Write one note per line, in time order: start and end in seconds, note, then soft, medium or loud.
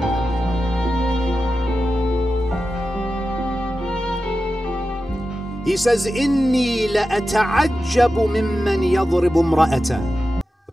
0.00 2.48 A#1 medium
0.00 2.53 A#1 medium
0.00 2.47 F3 medium
0.00 2.55 A#3 medium
0.00 2.48 C4 medium
0.00 2.51 F4 medium
0.00 1.68 A#4 medium
0.00 3.74 C5 medium
0.00 1.32 F5 medium
0.00 2.47 G5 loud
0.23 0.62 C6 medium
0.44 1.09 F3 soft
0.64 1.25 C6 medium
0.85 1.51 C4 medium
1.26 1.93 F4 medium
1.26 1.45 C6 medium
1.47 2.29 C6 medium
1.67 2.35 C4 medium
1.67 2.52 A4 medium
1.88 2.94 F5 medium
2.10 2.52 F4 soft
2.31 5.12 C6 medium
2.51 5.08 F1 medium
2.51 5.05 F2 medium
2.51 4.83 F3 medium
2.51 4.83 C4 medium
2.51 3.37 F4 medium
2.51 3.70 G4 medium
2.51 4.62 F5 medium
2.73 3.15 G5 soft
2.94 3.63 G3 soft
2.94 6.85 F5 soft
3.17 3.79 G5 soft
3.38 4.06 C4 soft
3.38 4.22 F4 medium
3.80 4.48 F4 soft
3.80 4.24 A#4 medium
3.80 4.00 G5 soft
4.02 4.87 G5 soft
4.22 8.13 F4 medium
4.22 4.91 G4 soft
4.22 4.66 A4 medium
4.44 5.12 C5 soft
4.64 5.09 F4 soft
4.64 5.06 G4 medium
4.88 7.59 G5 medium
5.07 7.57 G1 medium
5.07 7.52 G2 soft
5.07 7.51 A#3 soft
5.07 9.92 F4 soft
5.51 6.17 D3 soft
5.92 6.58 G3 soft
6.34 6.99 A#3 soft
6.74 7.39 F4 soft
7.15 7.56 G3 soft
7.55 9.98 D2 medium
7.55 9.92 D2 soft
7.55 10.41 C4 soft
7.97 8.61 A2 soft
8.36 9.00 A3 soft
8.77 9.41 C4 soft
9.17 9.81 F4 soft
9.57 9.97 A3 soft
9.97 10.41 A#1 medium
9.97 10.41 F4 medium
10.36 10.41 F2 soft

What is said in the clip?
محمد وآل محمد He says, إني لأتعجب ممن يضرب امرأته. The